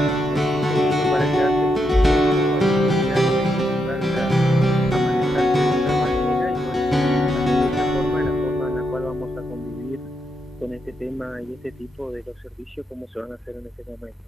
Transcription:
0.08 0.34 D3 soft
0.08 0.36 A3 soft
0.08 0.36 D4 medium
0.08 0.36 F#4 soft
0.36 0.61 D3 medium
0.36 0.62 A3 medium
0.36 0.62 D4 medium
0.36 0.64 F#4 medium
0.62 0.77 D3 medium
0.62 0.76 A3 medium
0.62 0.76 D4 medium
0.62 0.74 F#4 medium
0.75 0.90 A3 soft
0.75 0.90 D4 soft
0.75 0.90 F#4 soft
0.90 1.04 D3 medium
0.90 1.05 A3 medium
0.90 1.04 D4 medium
0.90 1.03 F#4 medium
1.04 1.19 A3 soft
1.04 1.19 D4 soft
1.04 1.19 F#4 soft
1.19 1.33 D3 medium
1.19 1.33 A3 soft
1.19 1.34 D4 soft
1.19 1.32 F#4 soft
1.33 1.75 A3 soft
1.33 1.76 D4 soft
1.33 1.75 F#4 soft
1.75 1.89 D3 soft
1.75 1.90 A3 medium
1.75 1.89 D4 medium
1.75 1.88 F#4 medium
1.89 2.03 A3 soft
1.89 2.04 D4 soft
1.89 2.03 F#4 soft
2.04 2.30 D3 medium
2.04 2.30 A3 medium
2.04 2.31 D4 medium
2.04 2.32 F#4 medium
2.31 2.59 D3 medium
2.31 2.59 A3 soft
2.31 2.59 D4 soft
2.31 2.60 F#4 medium
2.60 2.88 C3 medium
2.60 2.87 E3 medium
2.60 2.88 G3 medium
2.60 2.88 C4 medium
2.60 2.88 G4 medium
2.88 3.02 E3 medium
2.88 3.02 G3 soft
2.88 3.02 C4 medium
2.88 3.01 G4 medium
3.02 3.15 G3 soft
3.02 3.15 C4 soft
3.02 3.15 G4 soft
3.14 3.29 C3 medium
3.14 3.29 E3 medium
3.14 3.30 G3 medium
3.14 3.30 C4 medium
3.14 3.28 G4 medium
3.29 3.44 G3 soft
3.29 3.44 C4 soft
3.29 3.43 G4 soft
3.44 3.58 E3 soft
3.44 3.58 G3 soft
3.44 3.58 C4 soft
3.44 3.57 G4 soft
3.58 4.00 G3 soft
3.58 4.02 C4 soft
3.58 4.01 G4 soft
4.01 4.16 E3 soft
4.01 4.16 G3 soft
4.01 4.16 C4 soft
4.01 4.15 G4 soft
4.16 4.30 G3 soft
4.16 4.31 C4 soft
4.16 4.31 G4 soft
4.30 4.60 C3 medium
4.30 4.60 E3 medium
4.30 4.61 G3 medium
4.30 4.61 C4 medium
4.30 4.61 G4 medium
4.61 4.90 E3 soft
4.61 4.91 G3 soft
4.61 4.91 C4 soft
4.61 4.91 G4 medium
4.91 5.20 D3 medium
4.91 5.22 B3 medium
4.91 5.22 C#4 medium
4.91 5.22 F#4 medium
5.22 5.38 D3 soft
5.22 5.39 B3 soft
5.22 5.39 C#4 medium
5.22 5.37 F#4 medium
5.38 5.54 B3 soft
5.38 5.54 C#4 soft
5.38 5.54 F#4 soft
5.54 5.70 D3 medium
5.54 5.71 B3 medium
5.54 5.71 C#4 medium
5.54 5.70 F#4 medium
5.71 5.86 B3 soft
5.71 5.88 C#4 soft
5.71 5.87 F#4 soft
5.87 6.04 D3 soft
5.87 6.04 B3 soft
5.87 6.04 C#4 soft
5.87 6.04 F#4 soft
6.05 6.55 B3 soft
6.05 6.56 C#4 soft
6.05 6.56 F#4 soft
6.55 6.73 D3 soft
6.55 6.74 B3 soft
6.55 6.74 C#4 soft
6.55 6.73 F#4 soft
6.74 6.92 B3 soft
6.74 6.91 C#4 soft
6.74 6.92 F#4 soft
6.92 7.27 D3 medium
6.92 7.27 B3 medium
6.92 7.27 C#4 medium
6.92 7.29 F#4 medium
7.28 7.47 D3 soft
7.28 7.47 B3 soft
7.28 7.46 C#4 soft
7.28 7.45 F#4 soft
7.46 7.67 B3 soft
7.46 7.66 C#4 soft
7.46 7.66 F#4 soft
7.61 11.66 D3 soft
7.68 11.73 A3 soft
7.73 11.78 D4 soft
7.77 11.82 F#4 medium

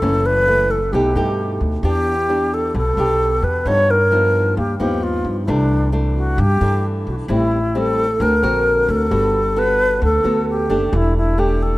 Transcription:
0.00 0.89 F#1 medium
0.00 0.91 F#2 soft
0.00 0.44 E3 soft
0.00 0.44 A3 medium
0.00 0.45 C#4 medium
0.00 0.27 A4 medium
0.26 0.72 B4 loud
0.47 0.78 E3 medium
0.47 0.78 A3 medium
0.47 0.78 C#4 medium
0.71 0.94 A4 medium
0.92 1.14 B1 medium
0.92 1.82 B2 medium
0.92 1.13 A3 medium
0.92 1.13 D#4 medium
0.92 1.61 G4 medium
0.92 1.13 G4 medium
1.15 1.58 G2 medium
1.15 1.80 A3 soft
1.15 1.80 D#4 medium
1.15 1.81 G4 medium
1.61 1.82 D2 medium
1.83 2.70 E2 medium
1.83 2.73 E3 medium
1.83 2.14 B3 medium
1.83 2.14 D4 medium
1.83 2.14 G4 medium
1.83 2.55 G4 loud
2.29 2.74 B3 soft
2.29 2.75 D4 medium
2.29 2.75 G4 medium
2.54 2.76 A4 medium
2.74 2.96 B1 medium
2.74 3.63 B2 medium
2.74 3.45 A4 loud
2.97 3.40 B1 medium
2.97 3.62 B3 medium
2.97 3.63 D4 medium
2.97 3.63 G4 medium
3.42 3.64 E2 medium
3.42 3.69 B4 medium
3.66 4.53 G2 medium
3.66 4.55 G2 medium
3.66 3.95 F3 soft
3.66 3.96 B3 medium
3.66 3.96 D#4 medium
3.66 3.92 C#5 loud
3.90 4.57 A#4 loud
4.11 4.56 F3 medium
4.11 4.57 B3 soft
4.11 4.57 D#4 medium
4.57 4.78 D#2 medium
4.57 5.45 G2 medium
4.57 4.79 G4 medium
4.80 5.22 D#2 medium
4.80 5.44 F3 medium
4.80 5.44 B3 medium
4.80 5.45 D#4 medium
4.80 5.05 G4 medium
5.03 5.37 F4 medium
5.24 5.46 G2 medium
5.44 6.35 C2 medium
5.44 6.36 C3 soft
5.44 5.89 E3 medium
5.44 5.90 A3 medium
5.44 5.51 E4 medium
5.49 5.90 D4 medium
5.92 6.38 E3 soft
5.92 6.38 A3 soft
5.92 6.38 D4 medium
6.16 6.41 F#4 medium
6.38 6.59 G2 loud
6.38 7.27 G2 medium
6.38 6.85 G4 loud
6.61 7.03 G2 medium
6.61 7.26 E3 medium
6.61 7.26 A3 medium
6.61 7.26 D4 medium
7.07 7.28 B1 medium
7.07 7.15 F#4 medium
7.28 8.16 A1 medium
7.28 8.18 A2 medium
7.28 7.58 G3 soft
7.28 7.59 C4 soft
7.28 7.59 E4 medium
7.28 7.79 E4 medium
7.75 8.05 G3 medium
7.75 8.06 C4 medium
7.75 8.06 E4 soft
7.75 8.24 A4 loud
8.20 8.41 D2 medium
8.20 9.09 D3 medium
8.20 8.34 C4 soft
8.20 8.34 F#4 soft
8.20 8.34 A#4 medium
8.20 8.92 A#4 medium
8.43 8.85 A#1 medium
8.43 9.07 C4 medium
8.43 9.07 F#4 medium
8.43 9.08 A#4 medium
8.89 9.09 D2 medium
8.89 9.60 A4 medium
9.11 9.98 G1 medium
9.11 9.99 G3 medium
9.11 9.40 B3 medium
9.11 9.40 F#4 soft
9.11 9.41 A4 medium
9.56 10.01 B3 medium
9.56 10.01 F#4 medium
9.56 10.02 A4 medium
9.56 10.03 B4 loud
10.02 10.23 D2 medium
10.02 10.90 D3 medium
10.02 10.45 A4 medium
10.24 10.66 D2 medium
10.24 10.66 B3 medium
10.24 10.66 F#4 medium
10.24 10.67 A4 medium
10.50 10.97 G4 medium
10.69 10.91 F#1 medium
10.69 11.34 A3 medium
10.69 11.34 D4 medium
10.69 11.34 G4 medium
10.93 11.77 E1 medium
10.93 11.77 E3 medium
10.93 11.17 E4 medium
11.17 11.41 E4 medium
11.37 11.77 A3 soft
11.37 11.77 D4 medium
11.37 11.77 G4 medium
11.37 11.64 G4 medium
11.63 11.77 A4 medium

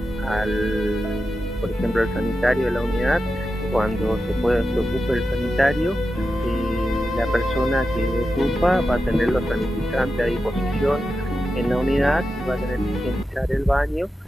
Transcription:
0.00 1.80 E1 medium
0.00 1.74 E2 medium
0.00 1.79 G#3 medium
0.00 0.52 E4 soft
0.00 1.75 B4 medium
0.30 0.90 G#4 soft
0.67 1.27 B4 soft
1.04 1.64 E5 soft
1.42 1.79 B4 soft
1.78 4.00 F#1 medium
1.78 3.95 F#2 medium
1.78 6.17 F#3 medium
1.78 3.94 A4 medium
2.15 2.74 C#4 soft
2.52 3.11 F#4 soft
2.89 3.47 A4 medium
3.26 3.84 C#5 medium
3.62 3.99 A4 medium
3.98 6.19 G#1 medium
3.98 6.13 G#2 medium
3.98 6.14 B4 medium
4.36 4.94 B3 medium
4.72 5.30 F#4 medium
5.08 5.67 B4 medium
5.45 6.03 F#4 medium
5.81 6.17 B4 medium
6.17 8.39 A1 medium
6.17 8.32 A2 medium
6.17 8.32 E3 medium
6.17 8.33 C5 medium
6.53 7.11 C4 medium
6.90 7.48 E4 medium
7.27 7.85 A4 medium
7.63 8.21 C5 medium
7.98 8.36 A4 medium
8.36 10.58 E1 medium
8.36 10.52 E2 medium
8.36 8.55 E3 medium
8.36 8.57 B4 medium
8.53 8.72 G#3 medium
8.53 8.74 G#4 medium
8.71 8.91 E3 medium
8.71 9.31 B3 medium
8.71 8.94 B4 medium
8.89 9.06 G#3 medium
8.89 9.09 G#4 medium
9.07 9.28 E3 medium
9.07 9.68 E4 medium
9.07 9.29 B4 medium
9.26 9.44 G#3 medium
9.26 9.48 G#4 medium
9.43 9.63 E3 medium
9.43 10.04 G#4 medium
9.43 9.65 B4 medium
9.61 9.79 G#3 medium
9.61 9.81 G#4 medium
9.80 10.00 E3 medium
9.80 10.02 B4 medium
9.80 10.41 B4 medium
9.98 10.19 G#3 medium
9.98 10.20 G#4 medium
10.17 10.39 E3 medium
10.17 10.56 G#4 medium
10.17 10.37 B4 medium
10.36 10.54 G#3 medium
10.36 10.53 G#4 medium
10.54 12.77 F#1 medium
10.54 12.73 F#2 medium
10.54 10.74 F#3 medium
10.54 10.74 F#4 medium
10.72 10.93 A3 medium
10.72 10.92 A4 medium
10.90 11.13 F#3 medium
10.90 11.51 A3 medium
10.90 11.11 F#4 medium
11.09 11.29 A3 medium
11.09 11.26 A4 medium
11.27 11.50 F#3 medium
11.27 11.88 C#4 medium
11.27 11.46 F#4 medium
11.45 11.65 A4 medium
11.49 11.68 A3 medium
11.64 11.88 F#3 medium
11.64 11.83 F#4 medium
11.64 12.24 F#4 medium
11.81 12.01 A4 medium
11.86 12.04 A3 medium
12.01 12.24 F#3 medium
12.01 12.21 F#4 medium
12.01 12.62 A4 medium
12.20 12.42 A3 medium
12.20 12.41 A4 medium
12.39 12.61 F#3 medium
12.39 12.59 F#4 medium
12.39 12.77 F#4 medium
12.57 12.77 A3 medium
12.57 12.76 A4 medium
12.76 13.23 G#1 medium
12.76 13.23 G#2 medium
12.76 12.96 G#4 medium
12.80 12.98 F#3 medium
12.95 13.17 G#3 medium
12.95 13.15 B4 medium
13.13 13.23 F#3 medium
13.13 13.23 G#3 medium
13.13 13.23 G#4 medium

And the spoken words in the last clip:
al, por ejemplo, al sanitario de la unidad, cuando se pueda se ocupe el sanitario, eh, la persona que ocupa va a tener los sanitizantes a disposición en la unidad y va a tener que higienizar el baño